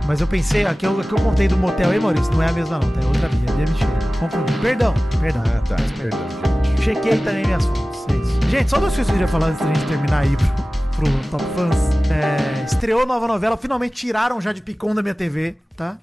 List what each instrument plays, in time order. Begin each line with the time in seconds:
Already playing: upright piano F2 G#3 C4 D#4 G4
0.02 closed hi-hat
0.18 sub bass F1, closed hi-hat
0.38 closed hi-hat
0.50 snare, closed hi-hat
0.68 closed hi-hat
0.84 upright piano F2 G#3 C4 D#4 G4, snare, closed hi-hat
1.03 closed hi-hat
1.15 sub bass C2, upright piano C3 A#3 D4 D#4 G4, kick, closed hi-hat
1.37 closed hi-hat
1.49 nylon-string guitar G4, closed hi-hat
1.67 upright piano C3 A#3 D#4 G4 D5, closed hi-hat
1.84 nylon-string guitar D#4, snare, closed hi-hat
2.01 closed hi-hat
2.16 nylon-string guitar F4, kick, closed hi-hat
2.32 kick, closed hi-hat
2.48 closed hi-hat
2.66 closed hi-hat
2.82 sub bass A#1, nylon-string guitar G4, kick, closed hi-hat
3.01 snare, closed hi-hat
3.14 snare, closed hi-hat
3.32 kick, closed hi-hat
3.47 sub bass F1, upright piano F2 G#3 C4 D#4 G4, closed hi-hat
3.66 closed hi-hat
3.81 upright piano F2 G#3 C4 D#4 G4, kick, closed hi-hat
4.01 closed hi-hat
4.13 closed hi-hat
4.31 upright piano F2 G#3 C4 D#4 G4, closed hi-hat
4.48 snare, closed hi-hat
4.65 closed hi-hat
4.80 kick, closed hi-hat
4.96 kick, closed hi-hat
5.11 kick, closed hi-hat
5.30 closed hi-hat
5.45 sub bass F1, kick, closed hi-hat
5.66 closed hi-hat
5.78 snare, closed hi-hat
5.96 closed hi-hat
6.11 upright piano F2 G#3 C4 D#4 G4, snare, closed hi-hat
6.30 closed hi-hat
6.43 sub bass C2, upright piano C3 A#3 D4 D#4 G4, kick, closed hi-hat
6.64 closed hi-hat
6.77 nylon-string guitar G4, closed hi-hat
6.95 upright piano C3 A#3 D#4 G4 D5, closed hi-hat
7.10 nylon-string guitar D#4, snare, closed hi-hat
7.28 closed hi-hat
7.44 nylon-string guitar F4, kick, closed hi-hat
7.60 kick, closed hi-hat
7.75 closed hi-hat
7.93 closed hi-hat
8.09 sub bass A#1, nylon-string guitar G4, kick, closed hi-hat
8.28 snare, closed hi-hat
8.41 snare, closed hi-hat
8.59 kick, closed hi-hat
8.75 sub bass F1, upright piano F2 G#3 C4 D#4 G4, closed hi-hat
8.94 closed hi-hat
9.09 upright piano F2 G#3 C4 D#4 G4, kick, closed hi-hat
9.28 closed hi-hat
9.41 closed hi-hat
9.58 upright piano F2 G#3 C4 D#4 G4, closed hi-hat
9.75 snare, closed hi-hat
9.92 closed hi-hat
10.08 kick, closed hi-hat
10.23 kick, closed hi-hat
10.39 kick, closed hi-hat
10.57 closed hi-hat
10.73 sub bass F1, closed hi-hat
10.93 closed hi-hat
11.05 snare, closed hi-hat
11.23 closed hi-hat
11.39 upright piano F2 G#3 C4 D#4 G4, snare, closed hi-hat
11.58 closed hi-hat
11.70 sub bass C2, upright piano C3 A#3 D4 D#4 G4, kick, closed hi-hat
11.91 closed hi-hat
12.04 closed hi-hat
12.22 upright piano C3 A#3 D4 D#4 G4, closed hi-hat
12.38 snare, closed hi-hat
12.56 closed hi-hat
12.71 kick, closed hi-hat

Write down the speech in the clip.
Mas eu pensei, a que eu, a que eu contei do motel aí, Maurício, não é a mesma não, tá? É outra Bia, Bia Michele. Confundi. Perdão, perdão. Ah, tá. Peço Perdão, gente. Chequei Muita também Bia, minhas fontes, é isso. Gente, só duas coisas que eu queria falar antes da gente terminar aí pro, pro Top Fãs. É, estreou nova novela, finalmente tiraram já de picom da minha TV, tá?